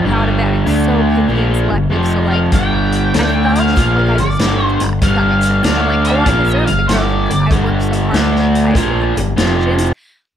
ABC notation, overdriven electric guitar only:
X:1
M:4/4
L:1/8
Q:"Swing" 1/4=96
K:Gm
V:1 name="Overdriven electric guitar" clef=bass
[G,,D,G,]2 [D,A,D]2 [B,,F,B,] [G,,D,] [F,,C,F,]2 | [G,,D,G,]2 [D,A,D]2 [B,,F,B,] [G,,D,] [G,,D,G,] [G,,D,] | [G,,D,G,]2 [D,A,D]2 [B,,F,B,] [G,,D,] [G,,D,G,] [G,,D,] | [G,,D,G,]2 [D,A,D]2 [B,,F,B,] [G,,D,] [F,,C,F,]2 |]